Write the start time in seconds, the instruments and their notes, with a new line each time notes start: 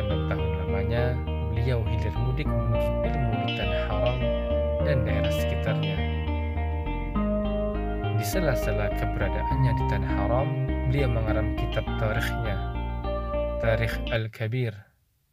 Already playing: clean electric guitar A#3 D4 G4, soft synth lead C5
0.09 analog synth bass D#2, clean electric guitar D#3 G4
0.13 soft synth lead A#4
0.39 analog synth bass D#2, clean electric guitar D#4
0.68 analog synth bass D#2, clean electric guitar A#3
0.97 analog synth bass D#2, clean electric guitar G4
1.27 analog synth bass D#2, clean electric guitar D#4
1.56 analog synth bass D#2, clean electric guitar A#3
1.85 analog synth bass D#2, clean electric guitar D#4
2.15 analog synth bass A1, clean electric guitar G4
2.45 analog synth bass A#1, clean electric guitar A#2, soft synth lead D5
2.74 analog synth bass A#1, clean electric guitar D4
3.03 analog synth bass A#1, clean electric guitar A#3, soft synth lead F5
3.33 analog synth bass A#2, clean electric guitar C4
3.48 clean electric guitar D4
3.62 analog synth bass A#1, clean electric guitar A#3, soft synth lead D#5
3.91 analog synth bass A#1, clean electric guitar C4
4.06 clean electric guitar D4
4.20 analog synth bass A#1, clean electric guitar A#3, soft synth lead D5
4.50 analog synth bass D2, clean electric guitar D4
4.80 analog synth bass D#2, clean electric guitar D#3, soft synth lead C5
5.09 analog synth bass D#2, clean electric guitar C4, soft synth lead D5
5.24 clean electric guitar D4
5.38 analog synth bass D#2, clean electric guitar A#3
5.67 analog synth bass D#3, clean electric guitar C4
5.83 clean electric guitar D4
5.97 analog synth bass D#2, clean electric guitar A#3
6.26 analog synth bass D#2, clean electric guitar D4
6.56 analog synth bass D#2, clean electric guitar A#3
6.85 analog synth bass F1, clean electric guitar D4
7.14 analog synth bass G#1, clean electric guitar G#3, soft synth lead D#5
7.44 analog synth bass G#1, clean electric guitar G4
7.74 analog synth bass G#1, clean electric guitar D#4, soft synth lead F5
8.03 analog synth bass G#2, clean electric guitar G4
8.33 analog synth bass G#1, clean electric guitar D#4, soft synth lead D#5
8.62 analog synth bass G#1, clean electric guitar G4
8.91 analog synth bass G#1, clean electric guitar D#4, soft synth lead F5
9.21 analog synth bass A#1, clean electric guitar G4, soft synth lead A#5
9.50 analog synth bass C2, clean electric guitar C3
9.80 analog synth bass C2, clean electric guitar G4
10.09 analog synth bass C2, clean electric guitar D#4
10.39 analog synth bass C3, clean electric guitar G4
10.68 analog synth bass C2, clean electric guitar D#4
10.98 analog synth bass C2, clean electric guitar G4
11.27 analog synth bass C2, clean electric guitar D#4
11.57 analog synth bass A1, clean electric guitar F4
11.72 clean electric guitar G4
11.86 analog synth bass A#1, clean electric guitar A#2 G4, soft synth lead F5
12.16 analog synth bass A#1, clean electric guitar D4
12.45 analog synth bass A#1, clean electric guitar G4
12.74 analog synth bass A#1, clean electric guitar D4
13.04 analog synth bass A#1, clean electric guitar G4, soft synth lead D5
13.33 analog synth bass A#1, clean electric guitar D4
13.63 analog synth bass A#1, clean electric guitar A#3
13.92 analog synth bass A1, clean electric guitar C4
14.07 clean electric guitar D4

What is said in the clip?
enam tahun lamanya, beliau hilir mudik menuntut ilmu di tanah haram dan daerah sekitarnya. Di sela-sela keberadaannya di tanah haram, beliau mengaram kitab tarikhnya, Tarikh Al-Kabir,